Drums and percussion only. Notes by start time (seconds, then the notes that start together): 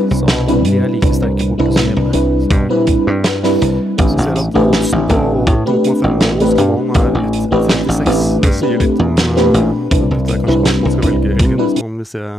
0.28 snare, closed hi-hat
0.48 closed hi-hat
0.65 closed hi-hat
1.02 kick, closed hi-hat
1.39 closed hi-hat
1.76 snare, closed hi-hat
2.13 closed hi-hat
2.50 kick, closed hi-hat
2.87 kick, closed hi-hat
3.24 snare, closed hi-hat
3.43 snare, closed hi-hat
3.62 closed hi-hat
3.98 kick, closed hi-hat
4.36 closed hi-hat
4.73 snare, closed hi-hat
5.09 kick, closed hi-hat
5.47 kick, closed hi-hat
5.84 closed hi-hat
6.21 snare, closed hi-hat
6.40 closed hi-hat
6.58 closed hi-hat
6.94 kick, closed hi-hat
7.33 closed hi-hat
7.69 snare, closed hi-hat
8.06 closed hi-hat
8.43 kick, closed hi-hat
8.80 kick, closed hi-hat
9.17 snare, closed hi-hat
9.37 snare, closed hi-hat
9.54 closed hi-hat
9.91 kick, closed hi-hat
10.28 closed hi-hat
10.65 snare, closed hi-hat
11.02 kick, closed hi-hat
11.39 kick, closed hi-hat
11.76 closed hi-hat